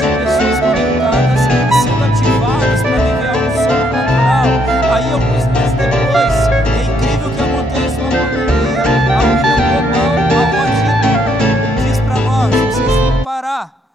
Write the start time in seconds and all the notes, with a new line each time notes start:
Already playing: D2
0.01 D3 A3 C4 F#4 A4 D5
0.25 C4 F#4 A4 E5
0.39 D3 A3 C4 F#4 A4 F#5
0.62 C4 F#4 A4 E5
0.74 E2 E3 B3 D4 G#4 B4 D5
0.99 E5
1.12 C2 E3 B3 D4 G#4 B4 G5
1.36 B3 D4 G#4 A5
1.49 B1 E3 B3 D4 G#4 B4 G#5
1.71 D4 G#4 B5
1.75 B3
1.86 A1 E3 G3 C4 E4 A4
2.25 E3 G3 C4 E4 A4
2.48 C4 E4 A4
2.61 E3 G3 C4 E4 A4 C5
2.84 C4 E4 A4 D5
2.97 D2 D3 F3 C4 D4 A4 E5
3.22 C5
3.33 D3 F3 C4 D4 A4 D5
3.55 C4 D4 A4 E5
3.69 D3 F3 C4 D4 A4 F5
3.92 C4 D4 A4 G#5
4.07 C2 C3 F3 C4 E4 A4 A5
4.18 A#5
4.32 A5
4.43 C3 F3 C4 E4 A4 G5
4.67 C4 E4 A4 F5
4.82 C3 F3 C4 E4 A4 E5
5.05 C4 E4 A4
5.17 A#1 D3 F3 A#3
5.21 D4 G4
5.55 D3 F3 A#3 D4 G4
5.79 A#3 D4 G4 C#5
5.91 D3 F3 A#3 D4 G4 D5
6.14 A#3 D4 G4 F5
6.27 A1 C#3 E3 A3 C#4 G4 E5
6.51 C#5
6.65 C#3 E3 A3 C#4 G4
6.88 A3 C#4 G4
7.02 C#3 E3 A3 C#4 G4
7.24 A3 C#4 G4
7.38 D2 D3 F3 C4 D4 A4
7.75 D3 F3 C4 D4 A4
7.98 C4 D4 A4
8.11 D3 F3 C4 D4 A4 C5
8.32 C4 D4 A4
8.48 D2 D3 F3 A#3 D4 G4 A#4
8.65 D5
8.76 F5
8.84 C2 D3 F3 A#3 D4 G4 A5
9.06 A#3 D4 G4 G5
9.20 D2 D3 F3 A#3 D4 G4 F5
9.44 A#3 D4 G4 A5
9.57 E2 E3 G3 A#3 D4 E4 G4 A#4 G5
9.82 A#4
9.93 E3 G3 A#3 D4 E4 G4 A#4 D5
10.17 A#3 D4 G4 G5
10.30 E3 G3 A#3 D4 E4 G4 A#4 A5
10.52 A#3 D4 G4 G#5
10.64 A1 C#3 E3 A3 C#4 E4 A4 G5
10.88 A5
11.02 C#3 E3 A3 C#4 E4 A4 G5
11.15 F5
11.27 A3 C#4 A4 D5
11.39 C#3 E3 A3 C#4 E4 A4 C#5
11.63 A3 C#4 A4
11.76 A1 E3 G3 C4 E4 A4
12.14 A1 E3 G3 C4 E4 A4
12.39 C4 E4 A4
12.51 G1 E3 G3 C4 E4 A4
12.73 C4 E4 A4 B4
12.86 F1 F3 C4 E4 A4 C5
13.11 E4